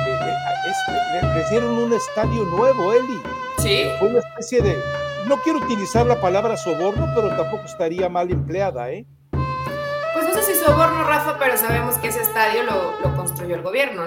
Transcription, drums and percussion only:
0, 0, Header, 1, 3, 480
1, 0, Start_track
1, 0, Tempo, 675676
1, 1592, Time_signature, 7, 3, 24, 8
1, 9703, End_track
2, 0, Start_track
2, 0, Title_t, "Darbuka"
2, 149, Note_on_c, 9, 63, 58
2, 220, Note_off_c, 9, 63, 0
2, 627, Note_on_c, 9, 63, 65
2, 698, Note_off_c, 9, 63, 0
2, 869, Note_on_c, 9, 64, 79
2, 940, Note_off_c, 9, 64, 0
2, 1111, Note_on_c, 9, 62, 26
2, 1182, Note_off_c, 9, 62, 0
2, 1586, Note_on_c, 9, 64, 79
2, 1657, Note_off_c, 9, 64, 0
2, 1828, Note_on_c, 9, 63, 67
2, 1899, Note_off_c, 9, 63, 0
2, 2307, Note_on_c, 9, 63, 69
2, 2378, Note_off_c, 9, 63, 0
2, 2546, Note_on_c, 9, 64, 74
2, 2617, Note_off_c, 9, 64, 0
2, 2787, Note_on_c, 9, 62, 24
2, 2858, Note_off_c, 9, 62, 0
2, 3145, Note_on_c, 9, 62, 22
2, 3216, Note_off_c, 9, 62, 0
2, 3266, Note_on_c, 9, 64, 65
2, 3337, Note_off_c, 9, 64, 0
2, 3512, Note_on_c, 9, 63, 62
2, 3583, Note_off_c, 9, 63, 0
2, 3994, Note_on_c, 9, 63, 74
2, 4065, Note_off_c, 9, 63, 0
2, 4234, Note_on_c, 9, 64, 81
2, 4305, Note_off_c, 9, 64, 0
2, 4477, Note_on_c, 9, 62, 24
2, 4548, Note_off_c, 9, 62, 0
2, 4957, Note_on_c, 9, 64, 83
2, 5028, Note_off_c, 9, 64, 0
2, 5196, Note_on_c, 9, 63, 68
2, 5267, Note_off_c, 9, 63, 0
2, 5672, Note_on_c, 9, 63, 66
2, 5743, Note_off_c, 9, 63, 0
2, 5909, Note_on_c, 9, 64, 87
2, 5980, Note_off_c, 9, 64, 0
2, 6154, Note_on_c, 9, 62, 22
2, 6225, Note_off_c, 9, 62, 0
2, 6633, Note_on_c, 9, 64, 80
2, 6704, Note_off_c, 9, 64, 0
2, 6866, Note_on_c, 9, 63, 62
2, 6937, Note_off_c, 9, 63, 0
2, 7349, Note_on_c, 9, 63, 62
2, 7420, Note_off_c, 9, 63, 0
2, 7589, Note_on_c, 9, 64, 83
2, 7660, Note_off_c, 9, 64, 0
2, 7831, Note_on_c, 9, 62, 27
2, 7902, Note_off_c, 9, 62, 0
2, 8306, Note_on_c, 9, 64, 73
2, 8377, Note_off_c, 9, 64, 0
2, 8547, Note_on_c, 9, 63, 62
2, 8618, Note_off_c, 9, 63, 0
2, 9028, Note_on_c, 9, 63, 71
2, 9099, Note_off_c, 9, 63, 0
2, 9269, Note_on_c, 9, 64, 90
2, 9340, Note_off_c, 9, 64, 0
2, 9514, Note_on_c, 9, 63, 56
2, 9585, Note_off_c, 9, 63, 0
2, 9632, Note_on_c, 9, 62, 60
2, 9703, Note_off_c, 9, 62, 0
2, 9703, End_track
3, 0, Start_track
3, 0, Title_t, "Frame drum"
3, 145, Note_on_c, 9, 64, 62
3, 216, Note_off_c, 9, 64, 0
3, 625, Note_on_c, 9, 64, 70
3, 696, Note_off_c, 9, 64, 0
3, 867, Note_on_c, 9, 64, 95
3, 938, Note_off_c, 9, 64, 0
3, 1587, Note_on_c, 9, 64, 92
3, 1658, Note_off_c, 9, 64, 0
3, 1826, Note_on_c, 9, 64, 68
3, 1897, Note_off_c, 9, 64, 0
3, 2308, Note_on_c, 9, 64, 68
3, 2379, Note_off_c, 9, 64, 0
3, 2543, Note_on_c, 9, 64, 94
3, 2614, Note_off_c, 9, 64, 0
3, 3266, Note_on_c, 9, 64, 94
3, 3337, Note_off_c, 9, 64, 0
3, 3990, Note_on_c, 9, 64, 70
3, 4061, Note_off_c, 9, 64, 0
3, 4227, Note_on_c, 9, 64, 91
3, 4298, Note_off_c, 9, 64, 0
3, 4945, Note_on_c, 9, 64, 87
3, 5016, Note_off_c, 9, 64, 0
3, 5184, Note_on_c, 9, 64, 69
3, 5255, Note_off_c, 9, 64, 0
3, 5667, Note_on_c, 9, 64, 68
3, 5738, Note_off_c, 9, 64, 0
3, 5905, Note_on_c, 9, 64, 85
3, 5976, Note_off_c, 9, 64, 0
3, 6629, Note_on_c, 9, 64, 84
3, 6700, Note_off_c, 9, 64, 0
3, 6869, Note_on_c, 9, 64, 65
3, 6940, Note_off_c, 9, 64, 0
3, 7351, Note_on_c, 9, 64, 66
3, 7423, Note_off_c, 9, 64, 0
3, 7586, Note_on_c, 9, 64, 87
3, 7657, Note_off_c, 9, 64, 0
3, 8308, Note_on_c, 9, 64, 84
3, 8379, Note_off_c, 9, 64, 0
3, 8549, Note_on_c, 9, 64, 67
3, 8620, Note_off_c, 9, 64, 0
3, 9025, Note_on_c, 9, 64, 73
3, 9096, Note_off_c, 9, 64, 0
3, 9266, Note_on_c, 9, 64, 77
3, 9337, Note_off_c, 9, 64, 0
3, 9703, End_track
0, 0, End_of_file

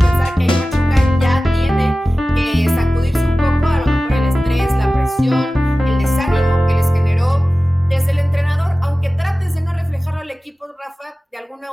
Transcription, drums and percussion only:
0, 0, Header, 1, 2, 480
1, 0, Start_track
1, 0, Key_signature, -1, "major"
1, 0, Tempo, 483481
1, 1437, Time_signature, 5, 2, 24, 8
1, 11602, End_track
2, 0, Start_track
2, 0, Title_t, "Drums"
2, 3, Note_on_c, 9, 42, 67
2, 7, Note_on_c, 9, 36, 87
2, 103, Note_off_c, 9, 42, 0
2, 106, Note_off_c, 9, 36, 0
2, 247, Note_on_c, 9, 42, 51
2, 346, Note_off_c, 9, 42, 0
2, 481, Note_on_c, 9, 38, 92
2, 481, Note_on_c, 9, 42, 68
2, 581, Note_off_c, 9, 38, 0
2, 581, Note_off_c, 9, 42, 0
2, 723, Note_on_c, 9, 42, 47
2, 822, Note_off_c, 9, 42, 0
2, 959, Note_on_c, 9, 42, 65
2, 962, Note_on_c, 9, 36, 88
2, 1058, Note_off_c, 9, 42, 0
2, 1061, Note_off_c, 9, 36, 0
2, 1202, Note_on_c, 9, 42, 48
2, 1302, Note_off_c, 9, 42, 0
2, 11602, End_track
0, 0, End_of_file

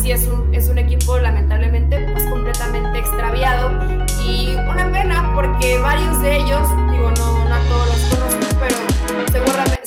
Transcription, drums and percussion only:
0, 0, Header, 1, 2, 480
1, 0, Start_track
1, 0, Tempo, 384615
1, 535, Time_signature, 4, 2, 24, 8
1, 12173, End_track
2, 0, Start_track
2, 0, Title_t, "Drums"
2, 1256, Note_on_c, 9, 46, 85
2, 1381, Note_off_c, 9, 46, 0
2, 3174, Note_on_c, 9, 46, 89
2, 3299, Note_off_c, 9, 46, 0
2, 5094, Note_on_c, 9, 46, 89
2, 5219, Note_off_c, 9, 46, 0
2, 7015, Note_on_c, 9, 46, 95
2, 7140, Note_off_c, 9, 46, 0
2, 8936, Note_on_c, 9, 46, 94
2, 9060, Note_off_c, 9, 46, 0
2, 10135, Note_on_c, 9, 36, 96
2, 10136, Note_on_c, 9, 38, 49
2, 10136, Note_on_c, 9, 42, 81
2, 10260, Note_off_c, 9, 36, 0
2, 10261, Note_off_c, 9, 38, 0
2, 10261, Note_off_c, 9, 42, 0
2, 10376, Note_on_c, 9, 42, 66
2, 10501, Note_off_c, 9, 42, 0
2, 10506, Note_on_c, 9, 38, 46
2, 10615, Note_on_c, 9, 36, 98
2, 10615, Note_on_c, 9, 42, 83
2, 10630, Note_off_c, 9, 38, 0
2, 10740, Note_off_c, 9, 36, 0
2, 10740, Note_off_c, 9, 42, 0
2, 10855, Note_on_c, 9, 38, 50
2, 10855, Note_on_c, 9, 46, 98
2, 10899, Note_on_c, 9, 42, 67
2, 10936, Note_off_c, 9, 42, 0
2, 10936, Note_on_c, 9, 42, 83
2, 10980, Note_off_c, 9, 38, 0
2, 10980, Note_off_c, 9, 46, 0
2, 11061, Note_off_c, 9, 42, 0
2, 11095, Note_on_c, 9, 36, 98
2, 11095, Note_on_c, 9, 38, 54
2, 11095, Note_on_c, 9, 42, 85
2, 11220, Note_off_c, 9, 36, 0
2, 11220, Note_off_c, 9, 38, 0
2, 11220, Note_off_c, 9, 42, 0
2, 11336, Note_on_c, 9, 42, 69
2, 11461, Note_off_c, 9, 42, 0
2, 11575, Note_on_c, 9, 36, 98
2, 11575, Note_on_c, 9, 42, 81
2, 11700, Note_off_c, 9, 36, 0
2, 11700, Note_off_c, 9, 42, 0
2, 11816, Note_on_c, 9, 38, 57
2, 11816, Note_on_c, 9, 42, 51
2, 11858, Note_off_c, 9, 42, 0
2, 11858, Note_on_c, 9, 42, 66
2, 11895, Note_off_c, 9, 42, 0
2, 11895, Note_on_c, 9, 42, 80
2, 11940, Note_off_c, 9, 38, 0
2, 12020, Note_off_c, 9, 42, 0
2, 12054, Note_on_c, 9, 38, 60
2, 12054, Note_on_c, 9, 42, 84
2, 12055, Note_on_c, 9, 36, 102
2, 12173, Note_off_c, 9, 36, 0
2, 12173, Note_off_c, 9, 38, 0
2, 12173, Note_off_c, 9, 42, 0
2, 12173, End_track
0, 0, End_of_file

